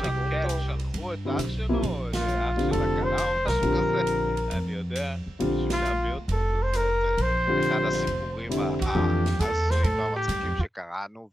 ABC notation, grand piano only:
X:1
M:4/4
L:1/8
Q:"Swing" 1/4=135
K:Bblyd
V:1 name="Grand piano"
z4 z [D,G,CE] z [C,F,B,E] | z3 [D,G,CF]3 z2 | [D,G,CF]3 z4 z | [D,G,CF] z6 z |
z [D,G,CF]3 z2 [D,G,CE] z | [K:F] [E,A,DF] z6 z |]